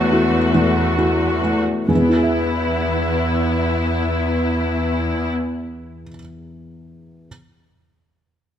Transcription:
Already playing: E2 E3 A3 F#4 C#5
0.12 E4 F#4
0.54 E3
0.98 E4 F#4
1.43 A3
1.88 E2 B3 E4 G#4
1.95 E3
2.02 B3
2.09 E4
2.16 G#4
2.23 E5

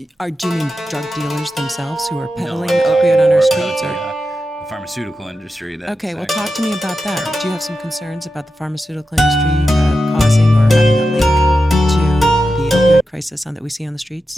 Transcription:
0.43 A3
0.51 A3
0.60 A3
0.69 A3
0.77 A3
0.87 A3
0.95 A3
1.03 A3
1.12 A3
1.20 A3
1.30 A3
1.37 A3
1.57 A#3
2.68 C4
3.51 D4
6.29 D5
6.38 D5
6.46 D5
6.56 D5
6.63 D5
6.72 D5
6.81 D5
6.89 D5
6.98 D5
7.08 D5
7.17 D5
7.25 D#4
7.33 D4
9.17 D2 D3 F#5
9.68 A3 F#4 D#5
10.19 A1 A3 D5
10.70 F#3 D4 F#4 C5
11.19 D2 D3 A#4
11.71 F#3 D4 F#4 A4
12.21 A1 A#4
12.71 F#3 D4 F#4 C5

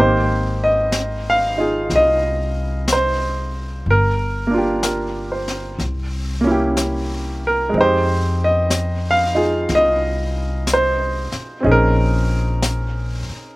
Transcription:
Already playing: G#1 A#3 C4 D#4 G4
0.00 C5
0.64 D#5
0.92 brush sweep, snare, hi-hat pedal
1.30 F5
1.58 D#4 F4 G#4
1.90 C2, brush sweep, snare
1.96 D#5
2.88 brush sweep, snare, hi-hat pedal
2.93 C5
3.86 G1, brush sweep
3.90 A#4
4.47 A#3 D4
4.54 F4 G4
4.83 A#4, brush sweep, snare, hi-hat pedal
5.32 C5
5.48 snare
5.79 C2, brush sweep, snare
6.41 A#3 C#4
6.47 E4
6.51 G4
6.77 brush sweep, snare, hi-hat pedal
7.47 A#4
7.69 G#3
7.73 F2 C4 D#4, brush sweep
7.80 G4 C5
8.44 D#5
8.70 brush sweep, snare, hi-hat pedal
9.11 F5
9.35 D#4 F4 G#4
9.69 C2, brush sweep, snare
9.75 D#5
10.67 brush sweep, snare, hi-hat pedal
10.73 C5
11.32 muted upright bass stroke, snare
11.60 A#1 C4 C#4
11.65 D#4 G#4, brush sweep
11.71 A#4
12.62 brush sweep, snare, hi-hat pedal
13.30 muted upright bass stroke

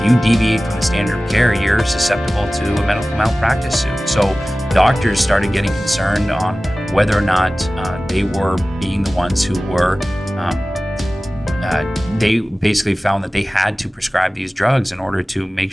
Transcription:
Already playing: A2 F3 A3 C4 F4 A4 C5
0.09 A3 C4 F4, open hi-hat
0.21 A1
0.33 A1 F3 A3 C4 F4 A4 D5, kick, snare, open hi-hat
0.58 A1 A3 C4 F4, open hi-hat
0.70 open hi-hat
0.82 A2 F3 A3 C4 F4 A4 C5, kick, open hi-hat
1.06 A1 A3 C4 F4 A4 B4, open hi-hat
1.30 A1 F3 A3 C4 F4 A4 B4, kick, snare, open hi-hat
1.37 C5
1.43 floor tom
1.55 C#2 A3 C4 F4, floor tom, open hi-hat
1.67 open hi-hat
1.79 D2 D3 A3 C4 F4 C5 D5, kick, open hi-hat
2.04 A3 C4 F4, open hi-hat
2.16 D2
2.28 D2 D3 A3 C4 F4 C5 D5, kick, snare, open hi-hat
2.52 D2 A3 C4 F4, open hi-hat
2.65 open hi-hat
2.75 D3 A3 C4 F4 C5 D5, kick, open hi-hat
3.00 D2 A3 C4 F4 C5 D5, open hi-hat
3.24 D2 D3 A3 C4 F4 C5 F5, kick, snare, open hi-hat
3.38 floor tom
3.49 B1 A3 C4 F4, floor tom, open hi-hat
3.62 open hi-hat
3.73 C2 C3 E3 G3 C4 D4 E4 C5 D5, kick, open hi-hat
3.97 G3 D4 E4, open hi-hat
4.10 C2
4.21 C2 E3 G3 D4 E4 C5 E5, kick, snare, open hi-hat
4.45 C2 G3 D4 E4, open hi-hat
4.59 open hi-hat
4.70 G1 G2 G3 B3 D4 G4 A4 B4, kick, open hi-hat
4.94 G1 B3 D4 G4 A4 B4, floor tom, open hi-hat
5.18 G3 B3 D4 G4 A4 B4, kick, snare, open hi-hat
5.31 floor tom
5.42 G#1 B3 D4 A4, floor tom, open hi-hat
5.55 open hi-hat
5.66 A1 A2 E3 C4 E4 A4 C5, kick, closed hi-hat, crash
5.90 A1 C4 E4 A4, closed hi-hat
6.15 E3 C4 E4 A4 E5, kick, snare, closed hi-hat
6.39 A2 E3 A3 C4 E4 A4, closed hi-hat
6.64 A1 A2 E3 C4 E4 A4 E5, kick, closed hi-hat
6.76 D4 D5
6.87 A1 C4 E4 A4, closed hi-hat
7.12 A1 E3 C4 E4 A4 C5, kick, snare, closed hi-hat
7.36 D#1 C4 E4 A4, closed hi-hat
7.60 E1 E2 B2 E3 A3 B3 E4 A4, kick, closed hi-hat
7.84 E1 E3 B3 E4 A4, closed hi-hat
8.09 E1 E3 B3 E4 A4 B4, kick, snare, closed hi-hat
8.33 E2 E3 B3 E4 A4, closed hi-hat
8.57 E1 E2 B2 E3 B3 E4 A4, kick, closed hi-hat
8.81 E1 E3 B3 E4 A4, closed hi-hat
9.06 E1 E3 B3 E4 A4, kick, snare, closed hi-hat
9.30 G1 D3 G3 B3 D4 G4, kick, closed hi-hat
9.55 G2 D3 G3 B3 D4 G4, closed hi-hat
9.78 G1 G3 B3 D4 G4, closed hi-hat
10.00 G1 G3 B3 D4 D5, kick, snare, closed hi-hat
10.05 D4 G4
10.26 G2 G3 B3 D4 G4, closed hi-hat
10.51 G1 G2 D3 G3 B3 D4 E4 G4 E5, kick, closed hi-hat
10.75 G1 G3 B3 D4 G4 D5, closed hi-hat
10.99 G1 G3 B3 D4 G4, kick, snare, closed hi-hat
11.23 G#1 G3 B3 D4 G4, closed hi-hat
11.47 A1 A2 F3 A3 C4 F4 C5, kick, closed hi-hat
11.71 A1 A3 C4 F4 A4, closed hi-hat, floor tom
11.95 A1 F3 A3 C4 F4, kick, snare, closed hi-hat
12.20 A2 F3 A3 C4 F4, closed hi-hat, floor tom

